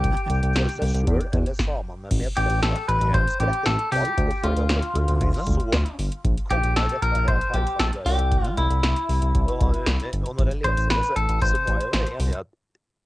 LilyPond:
<<
  \new Staff \with { instrumentName = "Clean electric guitar" } { \time 4/4 \key c \major \tempo 4 = 116 g'2~ g'8 r4. | r8 g'8 a'8 b'8 c''8 g'8 a'8 g'8~ | g'8 f'2. r8 | r8 g'8 a'8 bes'8 c''8 g'8 a'8 g'8~ |
g'8 e'2. r8 | r8 c''8 b'8 a'8 c''4. r8 | }
  \new Staff \with { instrumentName = "Analog synth bass" } { \clef bass \time 4/4 \key c \major c,16 r16 c,16 c,16 c,16 r16 c,16 c,16 e,16 r16 e,16 r4 r16 | a,,16 r16 a,,16 a,,16 a,,16 r16 a,,16 a,,16 a,,16 r16 a,,16 r16 a,,16 r16 c,16 r16 | d,16 r16 d,16 d,16 d,16 r16 d,16 d,16 d,16 r16 d,16 r16 d,16 r16 g,,16 r16 | bes,,16 r16 bes,,16 bes,,16 bes,,16 r16 bes,,16 bes,,16 bes,,16 r16 bes,,16 r16 bes,,16 r16 c,8~ |
c,16 r16 c,16 c,16 c,16 r16 c,16 c,16 c,16 r16 c,16 r16 c,16 r16 g,,16 r16 | a,,16 r16 a,,16 a,,16 a,,16 r16 a,,16 a,,16 a,,16 r16 a,,16 r16 a,,16 r16 c,16 r16 | }
  \new DrumStaff \with { instrumentName = "Drums" } \drummode { \time 4/4 <hh bd>16 hh16 hh16 hh16 <hh sn>16 hh16 hho16 hh16 <hh bd>16 hh16 <hh bd>16 hh16 <bd sn>4 | <cymc hh bd>16 hh16 hh16 hh16 <hh sn>16 hh16 hh16 hh16 <hh bd>16 hh16 hh16 hh16 <hh sn>16 hh16 hho16 hh16 | <hh bd>16 hh16 hh16 hh16 <hh sn>16 hh16 hh16 hh16 <hh bd>16 hh16 <hh bd>16 hh16 <hh sn>16 hh16 hho16 hh16 | <hh bd>16 hh16 hh16 hh16 <hh sn>16 hh16 hh16 hh16 <hh bd>16 hh16 hh16 hh16 <hh sn>16 hh16 hho16 hh16 |
<hh bd>16 hh16 hh16 hh16 <hh sn>16 hh16 hho16 hh16 <hh bd>16 hh16 <hh bd>16 hh16 <hh sn>16 hh16 hh16 hh16 | <hh bd>16 hh16 hh16 hh16 <hh sn>16 hh16 hh16 hh16 <hh bd>16 hh16 hh16 hh16 <hh sn>16 hh16 hho16 hh16 | }
>>